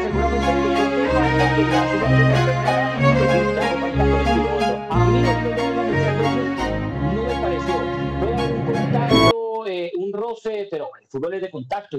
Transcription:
0.10 double bass section C#2, viola section G#3, cello section F4
0.42 viola section C#4, violin section F5 G#5 C#6
0.75 cello section G#4, violin section F5 G#5 C#6
1.06 double bass section C2, viola section D#4, cello section C5
1.22 cello section A#4
1.38 violin section F#5 G#5
1.72 cello section C5, violin section F#5 G#5
2.02 double bass section C2, viola section C4, cello section D#5
2.34 viola section G#3, cello section F4, violin section F#5 G#5
2.66 viola section C4, cello section D#5, violin section F#5 G#5
2.97 double bass section C#2, viola section A#3, cello section C#5
3.13 cello section C5
3.29 viola section G#3, violin section F5 G#5
3.62 viola section C#4, cello section A#4, violin section F5 G#5
3.94 double bass section C#2, viola section C#4, cello section G#4
4.26 viola section A#3, violin section F5 G#5
4.60 viola section G#3, violin section F5 G#5
4.92 double bass section A#1, viola section A#3, cello section F4
5.23 cello section D#4, violin section F5 A#5 C#6
5.58 viola section C#4, cello section F4, violin section F5 A#5 C#6
5.91 double bass section F#1, viola section D#4, cello section A#4
6.07 cello section G#4
6.23 viola section C#4, cello section F#4, violin section F5 A#5 C#6
6.58 double bass section G#1, viola section C4, cello section D#4, violin section F#5 A#5 C6
6.93 double bass section C#2, timpani C#3, cello section C#4, viola section F4
7.02 timpani C#3
7.10 timpani C#3
7.19 timpani C#3
7.27 timpani C#3, violin section F5 G#5 C#6
7.36 timpani C#3
7.44 timpani C#3
7.52 timpani C#3
7.61 timpani C#3
7.67 timpani C#3, violin section F5 G#5 C#6
7.77 timpani C#3
7.86 timpani C#3
7.93 timpani C#3
8.01 double bass section C#2, timpani C#3
8.09 timpani C#3
8.16 timpani C#3
8.25 timpani C#3
8.33 timpani C#3
8.38 timpani C#3, violin section F5 G#5 C#6
8.50 timpani C#3
8.58 timpani C#3
8.67 timpani C#3
8.74 timpani C#3, violin section F5 G#5 C#6
8.82 timpani C#3
8.90 timpani C#3
8.98 timpani C#3
9.10 double bass section A1, cello section A2, bassoon A3, clarinet E4, flute section E5, violin section C#6, tam-tam

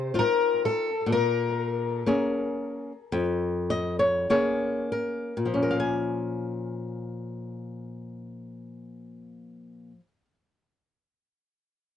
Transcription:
Already playing: nylon-string guitar C3, twelve-string acoustic guitar C5
0.14 nylon-string guitar C4 D#4 F4
0.19 twelve-string acoustic guitar A#4
0.65 twelve-string acoustic guitar A4
1.06 nylon-string guitar A#2
1.12 twelve-string acoustic guitar A#4
2.06 nylon-string guitar A#3 C#4 G#4
3.12 nylon-string guitar F2
3.70 nylon-string guitar D#5
3.99 nylon-string guitar C#5
4.30 nylon-string guitar A#3 C#4 G#4 C#5
4.92 nylon-string guitar A#4
5.37 nylon-string guitar A#2
5.46 nylon-string guitar F3
5.54 nylon-string guitar C#4
5.63 nylon-string guitar A#4
5.71 nylon-string guitar F5
5.80 nylon-string guitar G#5

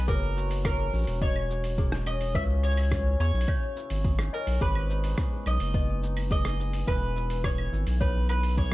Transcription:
Already playing: hammered dulcimer E3 B3 E4 G#4
0.08 analog synth bass F#1, hammered dulcimer F#3, toy piano G#4, mandolin A#4, kick, open hi-hat, cabasa
0.37 hammered dulcimer F#4, cabasa
0.51 open hi-hat, cabasa
0.65 hammered dulcimer C#4, mandolin A#4, kick, cross-stick, open hi-hat, cabasa, claves
0.93 analog synth bass A#1, hammered dulcimer F#4, cabasa
0.98 cabasa
1.03 cabasa
1.07 analog synth bass E1, open hi-hat, cabasa
1.13 cabasa
1.17 cabasa
1.21 hammered dulcimer C#4, mandolin C#5, toy piano D#5, kick, open hi-hat, cabasa
1.36 claves
1.49 hammered dulcimer F#4, cabasa
1.64 open hi-hat, cabasa
1.78 toy piano G#4, hammered dulcimer A#4, kick, open hi-hat, cabasa
1.92 cross-stick
2.06 hammered dulcimer C#4, mandolin D#5, cabasa, claves
2.21 open hi-hat, cabasa
2.35 analog synth bass C#2, hammered dulcimer C#3, toy piano B4, mandolin E5, kick, open hi-hat, cabasa
2.63 hammered dulcimer E4, mandolin C#5, cabasa
2.71 cabasa
2.77 open hi-hat, claves
2.91 hammered dulcimer C#4, kick, cross-stick, open hi-hat, cabasa
3.20 analog synth bass E2, hammered dulcimer E4, mandolin C#5, cabasa
3.34 analog synth bass B1, cabasa
3.41 open hi-hat
3.48 hammered dulcimer C#4, toy piano C#5, kick, open hi-hat, cabasa, claves
3.76 hammered dulcimer E4, cabasa
3.90 analog synth bass G#1, open hi-hat, cabasa
4.04 hammered dulcimer G#4, kick, open hi-hat, cabasa
4.19 cross-stick, claves
4.33 hammered dulcimer C#4, mandolin A#4, toy piano D#5
4.47 analog synth bass B1, open hi-hat, cabasa
4.61 analog synth bass G#1, hammered dulcimer G#2, toy piano G#4, mandolin B4, kick, open hi-hat, cabasa
4.75 claves
4.89 hammered dulcimer D#4, cabasa
5.04 open hi-hat, cabasa
5.07 cabasa
5.09 cabasa
5.11 cabasa
5.14 cabasa
5.16 hammered dulcimer B3, kick, cross-stick, open hi-hat, cabasa
5.18 cabasa
5.46 analog synth bass B1, hammered dulcimer D#4, mandolin D#5, cabasa, claves
5.60 analog synth bass F#1, open hi-hat, cabasa
5.74 hammered dulcimer B3, toy piano D#5, kick, open hi-hat, cabasa
6.03 hammered dulcimer D#4, cabasa
6.17 open hi-hat, cabasa, claves
6.31 toy piano G#4, hammered dulcimer G#4, mandolin D#5, kick, open hi-hat, cabasa
6.45 cross-stick
6.59 hammered dulcimer B3, cabasa
6.73 open hi-hat, cabasa
6.87 analog synth bass E1, hammered dulcimer E3, mandolin B4, toy piano B4, kick, open hi-hat, cabasa, claves
7.16 hammered dulcimer E4, cabasa
7.30 open hi-hat, cabasa
7.44 hammered dulcimer B3, mandolin C#5, kick, cross-stick, open hi-hat, cabasa
7.58 claves
7.72 analog synth bass G#1, hammered dulcimer E4, cabasa
7.87 analog synth bass B1, open hi-hat, cabasa
8.01 hammered dulcimer B3, mandolin B4, toy piano C#5, kick, open hi-hat, cabasa
8.29 hammered dulcimer E4, mandolin B4, cabasa, claves
8.43 open hi-hat, cabasa
8.51 cabasa
8.57 hammered dulcimer G#4, mandolin C#5, kick, open hi-hat, cabasa
8.65 cabasa

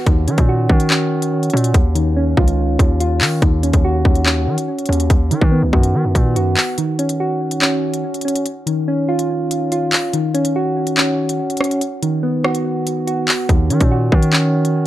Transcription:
0.06 808-style bass D#2, synth keys D#3, kick, closed hi-hat
0.28 808-style bass D#3, synth keys C#4, closed hi-hat
0.38 808-style bass A#2, kick, closed hi-hat
0.49 synth keys F#4
0.69 808-style bass D#3, kick
0.80 closed hi-hat
0.90 synth keys C#4, clap
1.22 closed hi-hat
1.43 closed hi-hat
1.50 808-style bass A#2, synth keys C#4, closed hi-hat
1.57 closed hi-hat
1.64 closed hi-hat
1.74 808-style bass D#2, kick, closed hi-hat
1.95 synth keys D#3, closed hi-hat
2.16 synth keys C#4
2.37 808-style bass C#2, synth keys F4, kick
2.48 closed hi-hat
2.79 808-style bass D#2, kick, closed hi-hat
3.00 synth keys F4, closed hi-hat
3.21 808-style bass D#3, clap, open hi-hat
3.42 808-style bass D#2, synth keys D#3, kick, closed hi-hat
3.63 synth keys C#4, closed hi-hat
3.73 808-style bass D#2, kick, closed hi-hat
3.84 synth keys F#4
4.05 808-style bass D#2, kick
4.15 closed hi-hat
4.26 synth keys C#4, clap
4.47 808-style bass D#3
4.58 closed hi-hat
4.79 closed hi-hat
4.86 808-style bass D#2, synth keys C#4, closed hi-hat
4.93 closed hi-hat
5.00 closed hi-hat
5.10 808-style bass D#2, kick, closed hi-hat
5.31 808-style bass D#3, synth keys D#3, closed hi-hat
5.41 808-style bass D#3, kick
5.52 synth keys B3
5.63 808-style bass C#2
5.73 808-style bass F#2, synth keys F#4, kick
5.83 closed hi-hat
5.94 808-style bass D#3
6.05 808-style bass F#2
6.15 808-style bass A#2, kick, closed hi-hat
6.36 808-style bass F#2, synth keys F#4, closed hi-hat
6.56 clap, open hi-hat
6.78 synth keys D#3, closed hi-hat
6.99 synth keys C#4, closed hi-hat
7.09 closed hi-hat
7.20 synth keys F#4
7.51 closed hi-hat
7.62 synth keys C#4, clap
7.94 closed hi-hat
8.14 closed hi-hat
8.21 synth keys C#4, closed hi-hat
8.28 closed hi-hat
8.36 closed hi-hat
8.46 closed hi-hat
8.66 synth keys D#3, closed hi-hat
8.88 synth keys C#4
9.09 synth keys F4
9.19 closed hi-hat
9.51 closed hi-hat
9.72 synth keys F4, closed hi-hat
9.92 clap, open hi-hat
10.13 synth keys D#3, closed hi-hat
10.34 synth keys C#4, closed hi-hat
10.45 closed hi-hat
10.56 synth keys F#4
10.87 closed hi-hat
10.97 synth keys C#4, clap
11.29 closed hi-hat
11.50 closed hi-hat
11.57 synth keys C#4, cross-stick, closed hi-hat
11.64 closed hi-hat
11.71 closed hi-hat
11.81 closed hi-hat
12.03 synth keys D#3, closed hi-hat
12.23 synth keys B3
12.44 synth keys F#4, cross-stick
12.55 closed hi-hat
12.87 closed hi-hat
13.07 synth keys F#4, closed hi-hat
13.28 clap, open hi-hat
13.49 808-style bass D#2, synth keys D#3, kick, closed hi-hat
13.70 808-style bass D#3, synth keys C#4, closed hi-hat
13.80 808-style bass A#2, kick, closed hi-hat
13.91 synth keys F#4
14.12 808-style bass D#3, kick
14.23 closed hi-hat
14.33 synth keys C#4, clap
14.65 closed hi-hat

